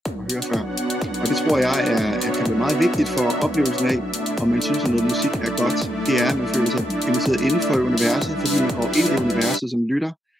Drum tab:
HH |x-xxx-xxxxxxxxxx|x-xxx-xxxxxxxxxx|x-xxx-xxxxxxxxxx|x-xxx-xxxxxxxxxx|
BD |o---o---o---o---|o---o---o---o---|o---o---o---o---|o---o---o---o---|

HH |x-oxx-oxxxoxxxox|
BD |o---o---o---o---|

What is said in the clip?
og høre før. Og det tror jeg er, er, kan være meget vigtigt for oplevelsen af, om man synes, at noget musik er godt. Det er, at man føler sig inviteret inden for universet, fordi man går ind i universet som lytter